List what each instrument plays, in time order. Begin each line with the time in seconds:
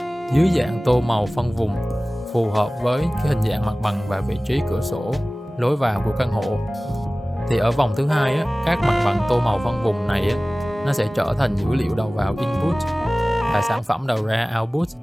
Already playing: tine electric piano F3 C4 D#4 G#4, tenor saxophone F4
0.28 tine electric piano D#3 C#4, muted conga, high conga
0.34 fingered electric bass D#2, tine electric piano F#3 F4
0.67 high conga
0.89 fingered electric bass C2
1.03 muted conga, high conga
1.24 high conga, low conga
1.37 fingered electric bass F1, high conga
1.69 tine electric piano A#3 G#4
1.74 fingered electric bass A#1, tine electric piano C5 C#5, muted conga
1.95 muted conga
2.44 tine electric piano G#4 F5, muted conga
2.65 tine electric piano C5 G#5, low conga
2.80 tine electric piano D#5 C6, muted fingered electric bass stroke
3.00 fingered electric bass C2, tine electric piano C5 G#5
3.11 tine electric piano G#3 G#4, muted conga, high conga
3.15 fingered electric bass G#1, tine electric piano C5 F#5
3.50 fingered electric bass C2, high conga
3.85 muted conga, high conga
4.07 muted conga, high conga, low conga
4.21 fingered electric bass C2, high conga
4.53 fingered electric bass F1, tine electric piano F3 F4, muted conga
4.58 tine electric piano G#4 D#5
4.77 muted conga
4.93 muted fingered electric bass stroke
5.13 fingered electric bass G#1
5.47 low conga
5.94 tine electric piano A#3 G#4
5.98 fingered electric bass A#1, tine electric piano C5 C#5, muted conga, high conga
6.19 fingered electric bass F#1
6.32 tine electric piano A#5, high conga
6.52 fingered electric bass G#1, tine electric piano G#5
6.67 tine electric piano F5, high conga
6.88 fingered electric bass A#1, muted conga, high conga, low conga
7.03 fingered electric bass F#1, high conga
7.24 fingered electric bass F1
7.34 tine electric piano A#3 G#4
7.39 fingered electric bass A#1, tine electric piano C5 C#5
8.08 tenor saxophone G#3, muted conga
8.29 muted conga, low conga
8.45 fingered electric bass C2, tenor saxophone A#3
8.75 fingered electric bass G#1, tine electric piano G#3 D#4
8.80 tine electric piano F#3 C5, tenor saxophone F4, high conga
9.15 fingered electric bass A#1, high conga
9.19 tenor saxophone D#4
9.50 fingered electric bass C2, tenor saxophone C4, muted conga, high conga
9.71 high conga, low conga
9.84 tenor saxophone G#3, high conga
10.07 fingered electric bass C2
10.18 fingered electric bass F1, tine electric piano F3 C4
10.23 tine electric piano D#4 G#4
10.41 muted conga
11.11 muted conga, low conga
11.28 fingered electric bass G#1
11.59 tine electric piano D#3 C#4, high conga
11.64 fingered electric bass D#2, tine electric piano F4 F#4
11.97 muted fingered electric bass stroke, high conga
12.19 fingered electric bass C#2
12.32 high conga
12.37 tenor saxophone C#4
12.53 fingered electric bass F#2, muted conga, high conga, low conga
12.67 fingered electric bass F1, high conga
12.72 tenor saxophone D#4
13.00 tine electric piano A#3 G#4
13.05 fingered electric bass A#1, tenor saxophone A#4, tine electric piano C5 C#5
13.23 muted conga
13.42 tenor saxophone A#3
13.74 muted conga